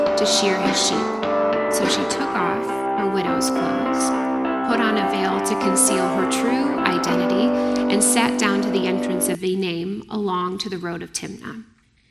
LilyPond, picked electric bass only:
\new Staff \with { instrumentName = "Picked electric bass" } { \clef bass \time 4/4 \key g \major \tempo 4 = 103 d,2 g,8 b,,4 c,8 | c,2 g,8 c,4. | g,2 c8 c,8 c,16 b,,16 a,,16 g,,16 | g,,1 | }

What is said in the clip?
to shear his sheep. So she took off her widow's clothes, put on a veil to conceal her true identity, and sat down to the entrance of Enaim along to the road of Timnah.